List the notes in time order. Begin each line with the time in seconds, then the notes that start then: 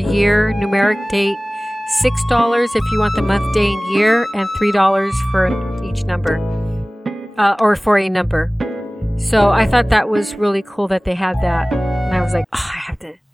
0.03 A1 A3 C#4 E4
0.08 G#3 B4
0.48 G#5
0.83 B3 C#4 G#4
0.87 A5
1.24 A5
2.01 A1 C#6
2.39 B3 C#4 G#4
2.79 A1 E6
3.14 A3 D4 E4
3.18 B1 C#4 F#4 D6
3.59 C#6
3.95 D4 E4 A4 E6
4.36 E6
4.75 D6
5.12 B1
5.48 A#1 A#3 C4 D4 F4 A4 C5
5.91 G1
6.26 A1 A3 C#4 E4 G#4
6.31 B4
7.06 B3 C#4 G#4
8.24 A1
8.60 A3 B3 C4 C#4 E4 G#4 B4
8.67 C#4
9.02 A1
9.36 A3 D4 E4 F#4
9.40 B1 C#5
10.15 D4 E4 A4
11.16 F#5
11.34 B1 E5 G#5 A5
11.54 F#5
11.71 B1 B3 D4 F#4 G#4 C#5 D5 G#5
11.75 F#5
11.94 F#5
12.12 G#1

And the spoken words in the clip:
year, numeric date, $6 if you want the month, day, and year, and $3 for each number, uh, or for a number. So I thought that was really cool that they had that. And I was like, oh, I have to,